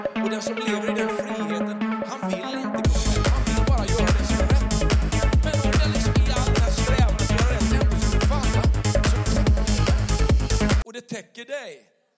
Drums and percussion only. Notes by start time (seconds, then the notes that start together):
0.05 high bongo
0.47 high bongo
0.88 high bongo
1.19 high bongo
1.60 high bongo
2.02 high bongo
2.33 high bongo
2.74 high bongo
2.85 kick, closed hi-hat, crash
2.95 closed hi-hat, high bongo
3.05 open hi-hat
3.16 closed hi-hat
3.26 kick, clap, closed hi-hat, high bongo
3.36 closed hi-hat
3.47 open hi-hat
3.57 closed hi-hat
3.67 kick, closed hi-hat, high bongo
3.78 closed hi-hat
3.88 open hi-hat
3.98 closed hi-hat
4.09 kick, clap, closed hi-hat, high bongo
4.19 closed hi-hat
4.29 open hi-hat
4.40 closed hi-hat, high bongo
4.50 kick, closed hi-hat
4.60 closed hi-hat
4.71 open hi-hat
4.81 high bongo
4.91 kick, clap, closed hi-hat
5.02 closed hi-hat
5.12 open hi-hat
5.23 closed hi-hat, high bongo
5.33 kick, closed hi-hat
5.43 closed hi-hat
5.53 open hi-hat, high bongo
5.64 closed hi-hat
5.74 kick, clap, closed hi-hat
5.85 closed hi-hat
5.95 open hi-hat, high bongo
6.05 closed hi-hat
6.16 kick, closed hi-hat
6.26 closed hi-hat
6.36 open hi-hat, high bongo
6.47 closed hi-hat
6.57 kick, clap, closed hi-hat
6.67 closed hi-hat, high bongo
6.78 open hi-hat
6.88 closed hi-hat
6.98 kick, closed hi-hat
7.09 closed hi-hat, high bongo
7.19 open hi-hat
7.29 closed hi-hat
7.40 kick, clap, closed hi-hat
7.50 closed hi-hat, high bongo
7.60 open hi-hat
7.71 closed hi-hat
7.81 kick, closed hi-hat, high bongo
7.91 closed hi-hat
8.02 open hi-hat
8.12 closed hi-hat
8.22 kick, clap, closed hi-hat, high bongo
8.33 closed hi-hat
8.43 open hi-hat
8.54 closed hi-hat
8.64 kick, closed hi-hat, high bongo
8.74 closed hi-hat
8.85 open hi-hat
8.95 high bongo
9.05 kick, clap, closed hi-hat
9.16 closed hi-hat
9.26 open hi-hat
9.36 closed hi-hat, high bongo
9.47 kick, closed hi-hat, ride
9.57 closed hi-hat, high bongo
9.67 open hi-hat, ride
9.78 closed hi-hat
9.88 kick, clap, closed hi-hat, ride, high bongo
9.98 closed hi-hat
10.09 open hi-hat, ride
10.19 closed hi-hat
10.29 kick, closed hi-hat, ride, high bongo
10.40 closed hi-hat
10.50 open hi-hat, ride
10.60 closed hi-hat
10.71 kick, clap, closed hi-hat, ride, high bongo